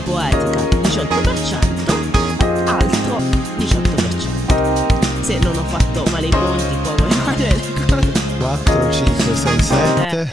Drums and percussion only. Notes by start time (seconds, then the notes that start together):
0.06 open hi-hat
0.20 shaker
0.32 kick, closed hi-hat, shaker
0.46 shaker
0.58 closed hi-hat, shaker
0.72 kick, shaker
0.84 snare, closed hi-hat, shaker
0.98 shaker
1.11 open hi-hat
1.25 kick, shaker
1.36 closed hi-hat, shaker
1.50 snare, shaker
1.62 kick, closed hi-hat, shaker
1.77 snare, shaker
1.89 snare, closed hi-hat, shaker
2.03 shaker
2.14 kick, open hi-hat
2.29 shaker
2.40 kick, closed hi-hat, shaker
2.56 shaker
2.67 closed hi-hat, shaker
2.81 kick, shaker
2.93 snare, closed hi-hat, shaker
3.08 shaker
3.19 open hi-hat
3.33 kick, shaker
3.45 closed hi-hat, shaker
3.59 snare, shaker
3.71 kick, closed hi-hat, shaker
3.85 kick, snare, shaker
3.98 snare, closed hi-hat, shaker
4.12 shaker
4.23 open hi-hat
4.38 shaker
4.50 kick, closed hi-hat, shaker
4.65 shaker
4.76 closed hi-hat, shaker
4.90 kick, shaker
5.02 snare, closed hi-hat, shaker
5.16 shaker
5.29 open hi-hat
5.42 kick, shaker
5.54 closed hi-hat, shaker
5.68 snare, shaker
5.80 kick, closed hi-hat, shaker
5.95 snare, shaker
6.06 snare, closed hi-hat, shaker
6.21 shaker
6.32 kick, crash
6.47 shaker
6.59 closed hi-hat, shaker
6.73 shaker
6.85 closed hi-hat, shaker
6.99 kick, shaker
7.11 snare, closed hi-hat, shaker
7.25 shaker
7.37 open hi-hat
7.51 kick, shaker
7.63 closed hi-hat, shaker
7.77 shaker
7.89 kick, closed hi-hat, shaker
8.03 kick, shaker
8.15 snare, closed hi-hat, shaker
8.29 shaker
8.40 open hi-hat
8.55 shaker
8.67 kick, closed hi-hat, shaker
8.82 shaker
8.93 closed hi-hat, shaker
9.07 kick, shaker
9.19 snare, closed hi-hat, shaker
9.34 shaker
9.45 open hi-hat, shaker
9.59 kick, shaker
9.71 snare, shaker
9.85 snare, shaker
9.97 high tom, shaker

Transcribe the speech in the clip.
poetica, 18%, altro 18%. Se non ho fatto male i conti, qua vuoi fare le cose. 4, 5, 6, 7. Eh,